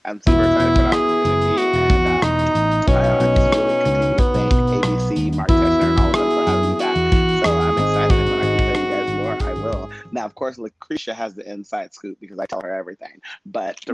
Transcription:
0.27 0.51 E1 medium
0.27 1.21 E3 medium
0.27 0.55 B3 medium
0.27 0.55 E4 medium
0.27 0.94 E4 medium
0.27 0.55 F#4 medium
0.27 0.55 E5 medium
0.27 kick medium
0.27 closed hi-hat medium
0.43 closed hi-hat soft
0.59 0.84 E1 medium
0.59 1.71 B3 medium
0.59 1.72 E4 medium
0.59 1.72 F#4 medium
0.59 1.72 E5 medium
0.59 closed hi-hat medium
0.76 kick medium
0.76 closed hi-hat soft
0.92 1.59 G#4 medium
0.92 cross-stick medium
0.92 closed hi-hat medium
1.09 closed hi-hat soft
1.25 1.49 F#1 medium
1.25 closed hi-hat medium
1.41 closed hi-hat soft
1.57 2.24 F#4 loud
1.57 closed hi-hat medium
1.73 1.91 E1 medium
1.73 closed hi-hat soft
1.90 2.14 E2 medium
1.90 kick medium
1.90 closed hi-hat medium
2.07 closed hi-hat soft
2.22 2.47 E1 medium
2.22 2.87 D#4 medium
2.22 cross-stick medium
2.22 closed hi-hat medium
2.39 closed hi-hat medium
2.55 2.79 A1 medium
2.55 closed hi-hat medium
2.72 closed hi-hat soft
2.87 3.12 B1 medium
2.87 3.82 B2 medium
2.87 3.15 B3 medium
2.87 4.20 C#4 medium
2.87 3.16 D#4 medium
2.87 3.16 F#4 medium
2.87 3.16 D#5 medium
2.87 kick medium
2.87 closed hi-hat medium
3.04 closed hi-hat soft
3.19 3.45 B1 medium
3.19 4.32 B3 medium
3.19 4.32 D#4 medium
3.19 4.32 F#4 medium
3.19 4.33 D#5 medium
3.19 closed hi-hat medium
3.36 kick medium
3.36 closed hi-hat soft
3.53 cross-stick loud
3.53 closed hi-hat medium
3.69 closed hi-hat soft
3.85 4.10 C#2 medium
3.85 closed hi-hat medium
4.02 closed hi-hat soft
4.18 5.16 B3 medium
4.18 kick medium
4.18 closed hi-hat medium
4.34 4.47 B1 medium
4.34 closed hi-hat soft
4.51 4.75 B2 medium
4.51 kick medium
4.51 closed hi-hat medium
4.67 closed hi-hat soft
4.83 5.08 B1 medium
4.83 cross-stick medium
4.83 closed hi-hat medium
5.00 closed hi-hat medium
5.16 5.41 D#2 medium
5.16 closed hi-hat medium
5.33 closed hi-hat soft
5.48 5.73 E2 loud
5.48 6.43 E3 medium
5.48 5.76 B3 medium
5.48 5.77 E4 medium
5.48 6.16 E4 medium
5.48 5.77 F#4 medium
5.48 5.77 E5 medium
5.48 kick medium
5.48 closed hi-hat medium
5.65 closed hi-hat soft
5.81 6.06 E2 loud
5.81 6.93 B3 medium
5.81 6.94 E4 medium
5.81 6.94 F#4 medium
5.81 6.94 E5 medium
5.81 closed hi-hat medium
5.97 kick medium
5.97 closed hi-hat soft
6.14 6.73 G#4 medium
6.14 cross-stick loud
6.14 closed hi-hat medium
6.30 closed hi-hat soft
6.47 6.71 F#2 medium
6.47 closed hi-hat medium
6.63 closed hi-hat soft
6.73 6.81 G#4 medium
6.79 7.47 F#4 medium
6.79 closed hi-hat medium
6.95 7.08 E2 medium
6.95 closed hi-hat soft
7.12 7.36 E3 medium
7.12 kick medium
7.12 closed hi-hat medium
7.28 closed hi-hat soft
7.44 7.69 E2 medium
7.44 8.12 G#4 loud
7.44 cross-stick loud
7.44 closed hi-hat medium
7.61 closed hi-hat medium
7.77 8.26 G#1 medium
7.77 8.71 G#2 medium
7.77 8.33 C4 medium
7.77 8.33 D#4 medium
7.77 8.34 G#4 medium
7.77 8.34 D#5 medium
7.77 closed hi-hat medium
7.94 closed hi-hat soft
8.10 9.42 F#4 loud
8.10 kick medium
8.10 closed hi-hat medium
8.26 closed hi-hat soft
8.42 8.67 G#1 medium
8.42 9.54 C4 medium
8.42 9.55 D#4 medium
8.42 9.55 G#4 medium
8.42 9.55 D#5 medium
8.42 closed hi-hat medium
8.59 kick medium
8.59 closed hi-hat soft
8.75 cross-stick loud
8.75 closed hi-hat medium
8.91 closed hi-hat soft
9.07 9.32 G#1 medium
9.07 closed hi-hat medium
9.24 closed hi-hat medium
9.40 10.38 G#4 medium
9.40 kick medium
9.40 closed hi-hat medium
9.56 9.68 G#1 medium
9.56 closed hi-hat soft
9.73 9.97 G#2 medium
9.73 kick medium
9.73 closed hi-hat medium
9.89 closed hi-hat soft
10.05 10.30 G#1 medium
10.05 high tom medium
10.38 10.62 F#1 medium
10.38 mid tom medium
10.54 floor tom medium

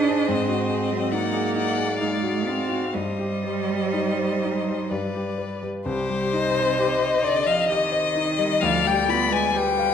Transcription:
0.00 0.26 G#2 medium
0.00 0.31 G#3 medium
0.00 0.31 D4 medium
0.00 0.32 D#4 medium
0.00 0.09 G#4 medium
0.00 1.14 C5 medium
0.00 1.13 D#5 medium
0.09 0.29 G#4 medium
0.29 2.89 G#2 medium
0.29 1.13 C4 medium
0.49 0.82 F#4 medium
0.70 1.03 G#4 medium
0.90 1.25 F#3 soft
1.12 1.99 A#3 medium
1.12 1.46 D#4 medium
1.12 2.92 D5 medium
1.12 1.55 F#5 medium
1.32 1.68 G#4 medium
1.55 1.91 D#4 medium
1.55 1.99 F#5 medium
1.77 2.13 G#4 soft
2.00 2.48 G#3 medium
2.00 2.36 D#4 medium
2.00 2.95 F5 medium
2.23 2.60 F#4 soft
2.46 2.96 C4 medium
2.46 2.84 D#4 soft
2.69 2.93 F#4 soft
2.93 4.88 G2 medium
2.93 5.40 G3 medium
2.93 4.87 C5 medium
2.93 4.92 D#5 medium
3.19 3.59 G4 soft
3.44 3.84 C5 soft
3.70 4.09 G3 soft
3.93 4.33 D#4 soft
4.19 4.58 C5 soft
4.44 4.82 D#4 soft
4.68 4.92 C5 soft
4.91 5.83 G2 medium
4.91 5.64 B4 soft
4.91 5.66 D5 soft
5.15 5.53 G4 soft
5.38 5.77 B4 soft
5.63 5.86 G3 soft
5.86 8.57 C2 medium
5.86 7.25 C3 medium
5.86 6.35 G4 medium
5.86 7.25 C5 medium
6.10 6.47 G3 soft
6.33 6.70 D#4 soft
6.33 8.62 D#5 medium
6.56 6.93 C5 medium
6.79 7.16 G4 medium
7.02 7.38 D#5 soft
7.23 7.47 D3 medium
7.23 7.48 D5 medium
7.23 7.60 C6 medium
7.45 7.67 F3 medium
7.45 7.83 D#5 medium
7.45 7.69 F5 medium
7.68 8.61 D#3 medium
7.68 8.06 G4 medium
7.68 8.62 D#5 medium
7.92 8.29 C5 soft
8.16 8.52 D#4 soft
8.38 8.62 G3 soft
8.59 9.94 D2 medium
8.59 8.86 F3 medium
8.59 9.58 D5 medium
8.59 8.88 F5 medium
8.84 9.08 G3 medium
8.84 9.23 G3 soft
8.84 9.11 G5 medium
9.06 9.31 B3 medium
9.06 9.46 F4 soft
9.06 9.34 B5 medium
9.29 9.53 G#3 medium
9.29 9.69 B4 medium
9.29 9.58 G#5 medium
9.51 9.94 G3 medium
9.51 9.92 G4 medium
9.56 9.94 B4 medium
9.56 9.94 G5 loud
9.78 9.94 F5 medium

